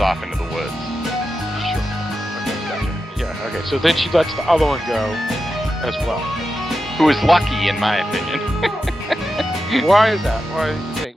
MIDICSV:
0, 0, Header, 1, 8, 480
1, 0, Start_track
1, 0, Tempo, 707547
1, 1188, Time_signature, 4, 2, 24, 8
1, 7493, End_track
2, 0, Start_track
2, 0, Title_t, "Lead electric guitar"
2, 0, Program_c, 0, 29
2, 714, Note_on_c, 0, 78, 93
2, 825, Note_off_c, 0, 78, 0
2, 828, Note_on_c, 0, 80, 100
2, 954, Note_off_c, 0, 80, 0
2, 954, Note_on_c, 0, 78, 86
2, 1055, Note_off_c, 0, 78, 0
2, 1063, Note_on_c, 0, 78, 90
2, 1182, Note_off_c, 0, 78, 0
2, 1189, Note_on_c, 0, 80, 91
2, 1303, Note_off_c, 0, 80, 0
2, 1306, Note_on_c, 0, 78, 86
2, 1423, Note_off_c, 0, 78, 0
2, 1442, Note_on_c, 0, 80, 105
2, 1900, Note_off_c, 0, 80, 0
2, 2872, Note_on_c, 0, 85, 104
2, 2986, Note_off_c, 0, 85, 0
2, 3122, Note_on_c, 0, 85, 85
2, 3232, Note_off_c, 0, 85, 0
2, 3252, Note_on_c, 0, 80, 87
2, 3357, Note_off_c, 0, 80, 0
2, 3357, Note_on_c, 0, 82, 81
2, 3469, Note_off_c, 0, 82, 0
2, 3482, Note_on_c, 0, 81, 78
2, 3609, Note_off_c, 0, 81, 0
2, 3609, Note_on_c, 0, 80, 86
2, 3715, Note_off_c, 0, 80, 0
2, 3745, Note_on_c, 0, 75, 86
2, 3843, Note_off_c, 0, 75, 0
2, 3859, Note_on_c, 0, 78, 79
2, 3960, Note_off_c, 0, 78, 0
2, 3970, Note_on_c, 0, 75, 87
2, 4076, Note_off_c, 0, 75, 0
2, 4093, Note_on_c, 0, 70, 89
2, 4197, Note_off_c, 0, 70, 0
2, 4224, Note_on_c, 0, 73, 87
2, 4332, Note_off_c, 0, 73, 0
2, 4332, Note_on_c, 0, 70, 88
2, 4437, Note_off_c, 0, 70, 0
2, 4453, Note_on_c, 0, 66, 81
2, 4557, Note_off_c, 0, 66, 0
2, 4568, Note_on_c, 0, 68, 99
2, 5971, Note_off_c, 0, 68, 0
2, 6248, Note_on_c, 0, 75, 93
2, 6362, Note_off_c, 0, 75, 0
2, 6362, Note_on_c, 0, 78, 96
2, 6470, Note_on_c, 0, 85, 98
2, 6472, Note_off_c, 0, 78, 0
2, 6702, Note_off_c, 0, 85, 0
2, 6721, Note_on_c, 0, 82, 106
2, 6948, Note_off_c, 0, 82, 0
2, 7493, End_track
3, 0, Start_track
3, 0, Title_t, "Transistor combo organ"
3, 0, Program_c, 1, 18
3, 0, Note_on_c, 1, 58, 60
3, 0, Note_on_c, 1, 63, 57
3, 0, Note_on_c, 1, 66, 53
3, 0, Note_on_c, 1, 75, 71
3, 931, Note_off_c, 1, 58, 0
3, 935, Note_off_c, 1, 66, 0
3, 955, Note_on_c, 1, 71, 69
3, 964, Note_on_c, 1, 68, 54
3, 3089, Note_off_c, 1, 71, 0
3, 3094, Note_off_c, 1, 68, 0
3, 3112, Note_on_c, 1, 66, 59
3, 3119, Note_on_c, 1, 58, 58
3, 4762, Note_off_c, 1, 63, 0
3, 4773, Note_off_c, 1, 66, 0
3, 4777, Note_off_c, 1, 58, 0
3, 4790, Note_on_c, 1, 63, 62
3, 4790, Note_on_c, 1, 71, 60
3, 4791, Note_on_c, 1, 68, 57
3, 6928, Note_off_c, 1, 71, 0
3, 6929, Note_off_c, 1, 68, 0
3, 6950, Note_on_c, 1, 58, 65
3, 6950, Note_on_c, 1, 66, 57
3, 7493, Note_off_c, 1, 58, 0
3, 7493, Note_off_c, 1, 63, 0
3, 7493, Note_off_c, 1, 66, 0
3, 7493, Note_off_c, 1, 75, 0
3, 7493, End_track
4, 0, Start_track
4, 0, Title_t, "Distorted electric guitar"
4, 0, Program_c, 2, 30
4, 341, Note_on_c, 2, 51, 75
4, 354, Note_on_c, 2, 46, 59
4, 460, Note_off_c, 2, 46, 0
4, 461, Note_on_c, 2, 39, 80
4, 465, Note_off_c, 2, 51, 0
4, 468, Note_on_c, 2, 46, 72
4, 473, Note_on_c, 2, 51, 75
4, 568, Note_off_c, 2, 51, 0
4, 576, Note_on_c, 2, 51, 75
4, 581, Note_off_c, 2, 46, 0
4, 589, Note_on_c, 2, 46, 64
4, 696, Note_off_c, 2, 39, 0
4, 701, Note_off_c, 2, 46, 0
4, 704, Note_on_c, 2, 39, 94
4, 706, Note_off_c, 2, 51, 0
4, 709, Note_on_c, 2, 46, 96
4, 714, Note_on_c, 2, 51, 94
4, 817, Note_off_c, 2, 51, 0
4, 825, Note_on_c, 2, 51, 72
4, 828, Note_off_c, 2, 46, 0
4, 836, Note_on_c, 2, 46, 57
4, 932, Note_off_c, 2, 39, 0
4, 932, Note_off_c, 2, 51, 0
4, 937, Note_off_c, 2, 46, 0
4, 941, Note_on_c, 2, 44, 85
4, 948, Note_on_c, 2, 51, 88
4, 954, Note_on_c, 2, 56, 104
4, 1056, Note_off_c, 2, 56, 0
4, 1064, Note_on_c, 2, 56, 66
4, 1068, Note_off_c, 2, 51, 0
4, 1077, Note_on_c, 2, 51, 56
4, 1175, Note_off_c, 2, 44, 0
4, 1182, Note_off_c, 2, 51, 0
4, 1183, Note_on_c, 2, 44, 85
4, 1189, Note_off_c, 2, 56, 0
4, 1191, Note_on_c, 2, 51, 95
4, 1197, Note_on_c, 2, 56, 101
4, 1416, Note_off_c, 2, 44, 0
4, 1423, Note_off_c, 2, 51, 0
4, 1424, Note_on_c, 2, 44, 77
4, 1426, Note_off_c, 2, 56, 0
4, 1431, Note_on_c, 2, 51, 77
4, 1435, Note_on_c, 2, 56, 78
4, 1653, Note_off_c, 2, 44, 0
4, 1661, Note_on_c, 2, 44, 80
4, 1663, Note_off_c, 2, 51, 0
4, 1669, Note_off_c, 2, 56, 0
4, 1671, Note_on_c, 2, 51, 95
4, 1677, Note_on_c, 2, 56, 92
4, 1774, Note_off_c, 2, 56, 0
4, 1782, Note_on_c, 2, 56, 77
4, 1789, Note_off_c, 2, 51, 0
4, 1797, Note_on_c, 2, 51, 55
4, 1898, Note_off_c, 2, 44, 0
4, 1904, Note_off_c, 2, 51, 0
4, 1906, Note_off_c, 2, 56, 0
4, 2265, Note_on_c, 2, 56, 68
4, 2277, Note_on_c, 2, 51, 58
4, 2388, Note_off_c, 2, 51, 0
4, 2390, Note_on_c, 2, 44, 73
4, 2396, Note_off_c, 2, 56, 0
4, 2396, Note_on_c, 2, 51, 80
4, 2404, Note_on_c, 2, 56, 77
4, 2507, Note_off_c, 2, 56, 0
4, 2515, Note_on_c, 2, 56, 63
4, 2521, Note_off_c, 2, 51, 0
4, 2529, Note_on_c, 2, 51, 59
4, 2618, Note_off_c, 2, 44, 0
4, 2625, Note_off_c, 2, 51, 0
4, 2627, Note_on_c, 2, 44, 83
4, 2631, Note_off_c, 2, 56, 0
4, 2633, Note_on_c, 2, 51, 97
4, 2639, Note_on_c, 2, 56, 96
4, 2742, Note_off_c, 2, 56, 0
4, 2750, Note_on_c, 2, 56, 67
4, 2755, Note_off_c, 2, 51, 0
4, 2763, Note_on_c, 2, 51, 52
4, 2860, Note_off_c, 2, 44, 0
4, 2868, Note_off_c, 2, 51, 0
4, 2868, Note_on_c, 2, 44, 66
4, 2874, Note_off_c, 2, 56, 0
4, 2876, Note_on_c, 2, 51, 75
4, 2883, Note_on_c, 2, 56, 74
4, 2977, Note_off_c, 2, 56, 0
4, 2985, Note_on_c, 2, 56, 70
4, 2991, Note_off_c, 2, 51, 0
4, 2999, Note_on_c, 2, 51, 59
4, 3092, Note_off_c, 2, 56, 0
4, 3094, Note_off_c, 2, 44, 0
4, 3099, Note_off_c, 2, 51, 0
4, 3105, Note_on_c, 2, 39, 90
4, 3110, Note_on_c, 2, 46, 92
4, 3115, Note_on_c, 2, 51, 86
4, 3337, Note_off_c, 2, 39, 0
4, 3343, Note_off_c, 2, 46, 0
4, 3345, Note_on_c, 2, 39, 73
4, 3348, Note_off_c, 2, 51, 0
4, 3351, Note_on_c, 2, 46, 78
4, 3357, Note_on_c, 2, 51, 80
4, 3572, Note_off_c, 2, 39, 0
4, 3580, Note_on_c, 2, 39, 94
4, 3582, Note_off_c, 2, 46, 0
4, 3588, Note_off_c, 2, 51, 0
4, 3590, Note_on_c, 2, 46, 96
4, 3596, Note_on_c, 2, 51, 108
4, 3698, Note_off_c, 2, 51, 0
4, 3706, Note_on_c, 2, 51, 74
4, 3711, Note_off_c, 2, 46, 0
4, 3719, Note_on_c, 2, 46, 51
4, 3820, Note_off_c, 2, 39, 0
4, 3824, Note_off_c, 2, 46, 0
4, 3824, Note_off_c, 2, 51, 0
4, 4185, Note_on_c, 2, 51, 70
4, 4199, Note_on_c, 2, 46, 58
4, 4308, Note_off_c, 2, 46, 0
4, 4310, Note_on_c, 2, 39, 69
4, 4316, Note_off_c, 2, 51, 0
4, 4316, Note_on_c, 2, 46, 78
4, 4324, Note_on_c, 2, 51, 77
4, 4418, Note_off_c, 2, 51, 0
4, 4426, Note_on_c, 2, 51, 66
4, 4433, Note_off_c, 2, 46, 0
4, 4441, Note_on_c, 2, 46, 51
4, 4534, Note_off_c, 2, 39, 0
4, 4542, Note_on_c, 2, 39, 93
4, 4545, Note_off_c, 2, 46, 0
4, 4549, Note_off_c, 2, 51, 0
4, 4553, Note_on_c, 2, 46, 88
4, 4558, Note_on_c, 2, 51, 88
4, 4659, Note_off_c, 2, 51, 0
4, 4667, Note_on_c, 2, 51, 79
4, 4671, Note_off_c, 2, 46, 0
4, 4679, Note_on_c, 2, 46, 61
4, 4771, Note_off_c, 2, 39, 0
4, 4773, Note_off_c, 2, 51, 0
4, 4779, Note_off_c, 2, 46, 0
4, 4785, Note_on_c, 2, 44, 93
4, 4790, Note_on_c, 2, 51, 88
4, 4796, Note_on_c, 2, 56, 99
4, 4898, Note_off_c, 2, 56, 0
4, 4906, Note_on_c, 2, 56, 73
4, 4913, Note_off_c, 2, 51, 0
4, 4921, Note_on_c, 2, 51, 56
4, 5019, Note_off_c, 2, 44, 0
4, 5027, Note_off_c, 2, 51, 0
4, 5027, Note_on_c, 2, 44, 94
4, 5030, Note_off_c, 2, 56, 0
4, 5035, Note_on_c, 2, 51, 91
4, 5039, Note_on_c, 2, 56, 114
4, 5263, Note_off_c, 2, 44, 0
4, 5269, Note_off_c, 2, 51, 0
4, 5271, Note_on_c, 2, 44, 72
4, 5275, Note_off_c, 2, 56, 0
4, 5277, Note_on_c, 2, 51, 87
4, 5283, Note_on_c, 2, 56, 84
4, 5497, Note_off_c, 2, 44, 0
4, 5504, Note_off_c, 2, 51, 0
4, 5505, Note_on_c, 2, 44, 79
4, 5508, Note_off_c, 2, 56, 0
4, 5512, Note_on_c, 2, 51, 92
4, 5517, Note_on_c, 2, 56, 113
4, 5615, Note_off_c, 2, 56, 0
4, 5623, Note_on_c, 2, 56, 79
4, 5625, Note_off_c, 2, 51, 0
4, 5634, Note_on_c, 2, 51, 53
4, 5735, Note_off_c, 2, 44, 0
4, 5735, Note_off_c, 2, 51, 0
4, 5741, Note_off_c, 2, 56, 0
4, 6105, Note_on_c, 2, 56, 76
4, 6118, Note_on_c, 2, 51, 60
4, 6219, Note_on_c, 2, 44, 74
4, 6221, Note_off_c, 2, 51, 0
4, 6224, Note_off_c, 2, 56, 0
4, 6229, Note_on_c, 2, 51, 83
4, 6232, Note_on_c, 2, 56, 83
4, 6333, Note_off_c, 2, 56, 0
4, 6341, Note_on_c, 2, 56, 79
4, 6343, Note_off_c, 2, 51, 0
4, 6351, Note_on_c, 2, 51, 57
4, 6450, Note_off_c, 2, 44, 0
4, 6456, Note_off_c, 2, 51, 0
4, 6458, Note_on_c, 2, 44, 95
4, 6461, Note_off_c, 2, 56, 0
4, 6464, Note_on_c, 2, 51, 99
4, 6469, Note_on_c, 2, 56, 99
4, 6568, Note_off_c, 2, 56, 0
4, 6577, Note_on_c, 2, 56, 80
4, 6579, Note_off_c, 2, 51, 0
4, 6587, Note_on_c, 2, 51, 59
4, 6685, Note_off_c, 2, 44, 0
4, 6693, Note_off_c, 2, 51, 0
4, 6693, Note_on_c, 2, 44, 83
4, 6698, Note_off_c, 2, 56, 0
4, 6701, Note_on_c, 2, 51, 88
4, 6706, Note_on_c, 2, 56, 83
4, 6809, Note_off_c, 2, 56, 0
4, 6817, Note_on_c, 2, 56, 75
4, 6821, Note_off_c, 2, 51, 0
4, 6829, Note_on_c, 2, 51, 65
4, 6927, Note_off_c, 2, 44, 0
4, 6928, Note_off_c, 2, 56, 0
4, 6932, Note_on_c, 2, 39, 86
4, 6935, Note_off_c, 2, 51, 0
4, 6938, Note_on_c, 2, 46, 99
4, 6945, Note_on_c, 2, 51, 106
4, 7170, Note_off_c, 2, 39, 0
4, 7178, Note_on_c, 2, 39, 76
4, 7179, Note_off_c, 2, 46, 0
4, 7183, Note_off_c, 2, 51, 0
4, 7187, Note_on_c, 2, 46, 71
4, 7191, Note_on_c, 2, 51, 81
4, 7406, Note_off_c, 2, 39, 0
4, 7412, Note_off_c, 2, 46, 0
4, 7414, Note_on_c, 2, 39, 86
4, 7420, Note_on_c, 2, 46, 101
4, 7421, Note_off_c, 2, 51, 0
4, 7429, Note_on_c, 2, 51, 113
4, 7493, Note_off_c, 2, 39, 0
4, 7493, Note_off_c, 2, 46, 0
4, 7493, Note_off_c, 2, 51, 0
4, 7493, End_track
5, 0, Start_track
5, 0, Title_t, "Tanpura"
5, 0, Program_c, 3, 104
5, 0, Note_on_c, 3, 46, 65
5, 0, Note_on_c, 3, 51, 57
5, 16, Note_on_c, 3, 39, 52
5, 437, Note_off_c, 3, 46, 0
5, 439, Note_on_c, 3, 46, 60
5, 860, Note_off_c, 3, 51, 0
5, 860, Note_on_c, 3, 51, 67
5, 1270, Note_off_c, 3, 51, 0
5, 1270, Note_on_c, 3, 51, 61
5, 1686, Note_off_c, 3, 39, 0
5, 1689, Note_on_c, 3, 39, 58
5, 2110, Note_off_c, 3, 46, 0
5, 2112, Note_on_c, 3, 46, 64
5, 2518, Note_off_c, 3, 51, 0
5, 2518, Note_on_c, 3, 51, 63
5, 2933, Note_off_c, 3, 51, 0
5, 2933, Note_on_c, 3, 51, 59
5, 3335, Note_off_c, 3, 39, 0
5, 3338, Note_on_c, 3, 39, 59
5, 3765, Note_off_c, 3, 46, 0
5, 3767, Note_on_c, 3, 46, 55
5, 4176, Note_off_c, 3, 51, 0
5, 4176, Note_on_c, 3, 51, 63
5, 4601, Note_off_c, 3, 51, 0
5, 4601, Note_on_c, 3, 51, 59
5, 5014, Note_off_c, 3, 39, 0
5, 5017, Note_on_c, 3, 39, 66
5, 5441, Note_off_c, 3, 46, 0
5, 5443, Note_on_c, 3, 46, 60
5, 5863, Note_off_c, 3, 51, 0
5, 5863, Note_on_c, 3, 51, 56
5, 6265, Note_off_c, 3, 51, 0
5, 6265, Note_on_c, 3, 51, 64
5, 6682, Note_off_c, 3, 39, 0
5, 6685, Note_on_c, 3, 39, 63
5, 7101, Note_off_c, 3, 46, 0
5, 7104, Note_on_c, 3, 46, 58
5, 7493, Note_off_c, 3, 39, 0
5, 7493, Note_off_c, 3, 46, 0
5, 7493, Note_off_c, 3, 51, 0
5, 7493, End_track
6, 0, Start_track
6, 0, Title_t, "Fingered electric bass"
6, 0, Program_c, 4, 33
6, 0, Note_on_c, 4, 39, 81
6, 231, Note_off_c, 4, 39, 0
6, 231, Note_on_c, 4, 34, 83
6, 871, Note_off_c, 4, 34, 0
6, 945, Note_on_c, 4, 32, 94
6, 1373, Note_off_c, 4, 32, 0
6, 1420, Note_on_c, 4, 44, 77
6, 1530, Note_off_c, 4, 44, 0
6, 1662, Note_on_c, 4, 39, 107
6, 1771, Note_off_c, 4, 39, 0
6, 1905, Note_on_c, 4, 44, 76
6, 2013, Note_off_c, 4, 44, 0
6, 2147, Note_on_c, 4, 39, 82
6, 2254, Note_off_c, 4, 39, 0
6, 2390, Note_on_c, 4, 30, 75
6, 2605, Note_off_c, 4, 30, 0
6, 2631, Note_on_c, 4, 29, 77
6, 2846, Note_off_c, 4, 29, 0
6, 2869, Note_on_c, 4, 27, 80
6, 3084, Note_off_c, 4, 27, 0
6, 3109, Note_on_c, 4, 27, 92
6, 3215, Note_off_c, 4, 27, 0
6, 3355, Note_on_c, 4, 32, 79
6, 3459, Note_off_c, 4, 32, 0
6, 3595, Note_on_c, 4, 34, 91
6, 3805, Note_off_c, 4, 34, 0
6, 3830, Note_on_c, 4, 39, 84
6, 4074, Note_off_c, 4, 39, 0
6, 4074, Note_on_c, 4, 34, 82
6, 4712, Note_off_c, 4, 34, 0
6, 4789, Note_on_c, 4, 32, 93
6, 5216, Note_off_c, 4, 32, 0
6, 5270, Note_on_c, 4, 44, 83
6, 5376, Note_off_c, 4, 44, 0
6, 5511, Note_on_c, 4, 39, 96
6, 5617, Note_off_c, 4, 39, 0
6, 5752, Note_on_c, 4, 44, 87
6, 5857, Note_off_c, 4, 44, 0
6, 5988, Note_on_c, 4, 39, 90
6, 6095, Note_off_c, 4, 39, 0
6, 6233, Note_on_c, 4, 35, 90
6, 6338, Note_off_c, 4, 35, 0
6, 6351, Note_on_c, 4, 41, 86
6, 6564, Note_off_c, 4, 41, 0
6, 6711, Note_on_c, 4, 44, 86
6, 6924, Note_off_c, 4, 44, 0
6, 7196, Note_on_c, 4, 32, 91
6, 7300, Note_off_c, 4, 32, 0
6, 7433, Note_on_c, 4, 34, 91
6, 7493, Note_off_c, 4, 34, 0
6, 7493, End_track
7, 0, Start_track
7, 0, Title_t, "Muted distorted electric guitar strokes"
7, 1906, Note_on_c, 9, 29, 40
7, 1974, Note_off_c, 9, 29, 0
7, 3828, Note_on_c, 9, 29, 42
7, 3896, Note_off_c, 9, 29, 0
7, 5743, Note_on_c, 9, 29, 47
7, 5811, Note_off_c, 9, 29, 0
7, 7493, End_track
8, 0, Start_track
8, 0, Title_t, "Drums"
8, 103, Note_on_c, 9, 82, 27
8, 171, Note_off_c, 9, 82, 0
8, 222, Note_on_c, 9, 82, 82
8, 230, Note_on_c, 9, 36, 83
8, 231, Note_on_c, 9, 51, 86
8, 290, Note_off_c, 9, 82, 0
8, 298, Note_off_c, 9, 36, 0
8, 299, Note_off_c, 9, 51, 0
8, 346, Note_on_c, 9, 82, 26
8, 414, Note_off_c, 9, 82, 0
8, 460, Note_on_c, 9, 82, 70
8, 470, Note_on_c, 9, 51, 64
8, 528, Note_off_c, 9, 82, 0
8, 538, Note_off_c, 9, 51, 0
8, 702, Note_on_c, 9, 82, 82
8, 706, Note_on_c, 9, 51, 90
8, 712, Note_on_c, 9, 38, 110
8, 770, Note_off_c, 9, 82, 0
8, 774, Note_off_c, 9, 51, 0
8, 780, Note_off_c, 9, 38, 0
8, 944, Note_on_c, 9, 82, 65
8, 951, Note_on_c, 9, 51, 71
8, 1011, Note_off_c, 9, 82, 0
8, 1019, Note_off_c, 9, 51, 0
8, 1179, Note_on_c, 9, 82, 94
8, 1187, Note_on_c, 9, 36, 96
8, 1187, Note_on_c, 9, 51, 87
8, 1247, Note_off_c, 9, 82, 0
8, 1254, Note_off_c, 9, 36, 0
8, 1255, Note_off_c, 9, 51, 0
8, 1306, Note_on_c, 9, 82, 27
8, 1374, Note_off_c, 9, 82, 0
8, 1426, Note_on_c, 9, 82, 58
8, 1430, Note_on_c, 9, 51, 62
8, 1494, Note_off_c, 9, 82, 0
8, 1497, Note_off_c, 9, 51, 0
8, 1666, Note_on_c, 9, 51, 83
8, 1668, Note_on_c, 9, 82, 93
8, 1672, Note_on_c, 9, 38, 105
8, 1734, Note_off_c, 9, 51, 0
8, 1736, Note_off_c, 9, 82, 0
8, 1740, Note_off_c, 9, 38, 0
8, 1908, Note_on_c, 9, 36, 81
8, 1908, Note_on_c, 9, 51, 72
8, 1915, Note_on_c, 9, 82, 65
8, 1975, Note_off_c, 9, 36, 0
8, 1976, Note_off_c, 9, 51, 0
8, 1982, Note_off_c, 9, 82, 0
8, 2146, Note_on_c, 9, 36, 82
8, 2146, Note_on_c, 9, 51, 101
8, 2146, Note_on_c, 9, 82, 91
8, 2214, Note_off_c, 9, 36, 0
8, 2214, Note_off_c, 9, 51, 0
8, 2214, Note_off_c, 9, 82, 0
8, 2271, Note_on_c, 9, 82, 27
8, 2339, Note_off_c, 9, 82, 0
8, 2387, Note_on_c, 9, 82, 74
8, 2389, Note_on_c, 9, 51, 69
8, 2455, Note_off_c, 9, 82, 0
8, 2457, Note_off_c, 9, 51, 0
8, 2512, Note_on_c, 9, 82, 28
8, 2580, Note_off_c, 9, 82, 0
8, 2629, Note_on_c, 9, 82, 90
8, 2632, Note_on_c, 9, 51, 98
8, 2638, Note_on_c, 9, 38, 111
8, 2697, Note_off_c, 9, 82, 0
8, 2700, Note_off_c, 9, 51, 0
8, 2706, Note_off_c, 9, 38, 0
8, 2747, Note_on_c, 9, 82, 25
8, 2815, Note_off_c, 9, 82, 0
8, 2866, Note_on_c, 9, 82, 66
8, 2870, Note_on_c, 9, 51, 68
8, 2934, Note_off_c, 9, 82, 0
8, 2938, Note_off_c, 9, 51, 0
8, 2987, Note_on_c, 9, 82, 25
8, 3054, Note_off_c, 9, 82, 0
8, 3103, Note_on_c, 9, 82, 85
8, 3110, Note_on_c, 9, 51, 83
8, 3111, Note_on_c, 9, 36, 102
8, 3171, Note_off_c, 9, 82, 0
8, 3178, Note_off_c, 9, 51, 0
8, 3179, Note_off_c, 9, 36, 0
8, 3345, Note_on_c, 9, 82, 61
8, 3352, Note_on_c, 9, 51, 66
8, 3413, Note_off_c, 9, 82, 0
8, 3420, Note_off_c, 9, 51, 0
8, 3584, Note_on_c, 9, 82, 102
8, 3589, Note_on_c, 9, 51, 90
8, 3595, Note_on_c, 9, 38, 95
8, 3652, Note_off_c, 9, 82, 0
8, 3657, Note_off_c, 9, 51, 0
8, 3663, Note_off_c, 9, 38, 0
8, 3829, Note_on_c, 9, 51, 63
8, 3831, Note_on_c, 9, 36, 90
8, 3832, Note_on_c, 9, 82, 61
8, 3897, Note_off_c, 9, 51, 0
8, 3899, Note_off_c, 9, 36, 0
8, 3900, Note_off_c, 9, 82, 0
8, 3950, Note_on_c, 9, 82, 27
8, 4018, Note_off_c, 9, 82, 0
8, 4070, Note_on_c, 9, 51, 82
8, 4070, Note_on_c, 9, 82, 95
8, 4072, Note_on_c, 9, 36, 78
8, 4138, Note_off_c, 9, 51, 0
8, 4138, Note_off_c, 9, 82, 0
8, 4139, Note_off_c, 9, 36, 0
8, 4193, Note_on_c, 9, 82, 28
8, 4261, Note_off_c, 9, 82, 0
8, 4311, Note_on_c, 9, 51, 61
8, 4378, Note_off_c, 9, 51, 0
8, 4543, Note_on_c, 9, 51, 88
8, 4547, Note_on_c, 9, 82, 88
8, 4550, Note_on_c, 9, 38, 108
8, 4611, Note_off_c, 9, 51, 0
8, 4614, Note_off_c, 9, 82, 0
8, 4617, Note_off_c, 9, 38, 0
8, 4789, Note_on_c, 9, 82, 67
8, 4794, Note_on_c, 9, 51, 65
8, 4857, Note_off_c, 9, 82, 0
8, 4862, Note_off_c, 9, 51, 0
8, 5024, Note_on_c, 9, 82, 96
8, 5029, Note_on_c, 9, 51, 81
8, 5032, Note_on_c, 9, 36, 92
8, 5092, Note_off_c, 9, 82, 0
8, 5097, Note_off_c, 9, 51, 0
8, 5100, Note_off_c, 9, 36, 0
8, 5269, Note_on_c, 9, 82, 73
8, 5271, Note_on_c, 9, 51, 63
8, 5337, Note_off_c, 9, 82, 0
8, 5339, Note_off_c, 9, 51, 0
8, 5505, Note_on_c, 9, 82, 90
8, 5510, Note_on_c, 9, 51, 89
8, 5516, Note_on_c, 9, 38, 110
8, 5573, Note_off_c, 9, 82, 0
8, 5578, Note_off_c, 9, 51, 0
8, 5584, Note_off_c, 9, 38, 0
8, 5750, Note_on_c, 9, 82, 64
8, 5751, Note_on_c, 9, 36, 82
8, 5751, Note_on_c, 9, 51, 72
8, 5818, Note_off_c, 9, 82, 0
8, 5819, Note_off_c, 9, 36, 0
8, 5819, Note_off_c, 9, 51, 0
8, 5876, Note_on_c, 9, 82, 27
8, 5944, Note_off_c, 9, 82, 0
8, 5987, Note_on_c, 9, 51, 95
8, 5987, Note_on_c, 9, 82, 96
8, 5991, Note_on_c, 9, 36, 85
8, 6055, Note_off_c, 9, 51, 0
8, 6055, Note_off_c, 9, 82, 0
8, 6059, Note_off_c, 9, 36, 0
8, 6110, Note_on_c, 9, 82, 29
8, 6178, Note_off_c, 9, 82, 0
8, 6226, Note_on_c, 9, 51, 73
8, 6294, Note_off_c, 9, 51, 0
8, 6467, Note_on_c, 9, 82, 101
8, 6471, Note_on_c, 9, 51, 101
8, 6477, Note_on_c, 9, 38, 115
8, 6535, Note_off_c, 9, 82, 0
8, 6538, Note_off_c, 9, 51, 0
8, 6545, Note_off_c, 9, 38, 0
8, 6705, Note_on_c, 9, 82, 75
8, 6713, Note_on_c, 9, 51, 78
8, 6772, Note_off_c, 9, 82, 0
8, 6781, Note_off_c, 9, 51, 0
8, 6949, Note_on_c, 9, 82, 99
8, 6952, Note_on_c, 9, 51, 89
8, 6953, Note_on_c, 9, 36, 102
8, 7017, Note_off_c, 9, 82, 0
8, 7020, Note_off_c, 9, 51, 0
8, 7021, Note_off_c, 9, 36, 0
8, 7179, Note_on_c, 9, 82, 77
8, 7192, Note_on_c, 9, 51, 61
8, 7246, Note_off_c, 9, 82, 0
8, 7259, Note_off_c, 9, 51, 0
8, 7421, Note_on_c, 9, 82, 99
8, 7431, Note_on_c, 9, 51, 91
8, 7437, Note_on_c, 9, 38, 110
8, 7489, Note_off_c, 9, 82, 0
8, 7493, Note_off_c, 9, 38, 0
8, 7493, Note_off_c, 9, 51, 0
8, 7493, End_track
0, 0, End_of_file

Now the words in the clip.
off into the woods. Sure. Yeah, right. Okay, gotcha. Yeah. Okay. So then she lets the other one go, as well. Who is lucky, in my opinion. Why is that? Why do you think?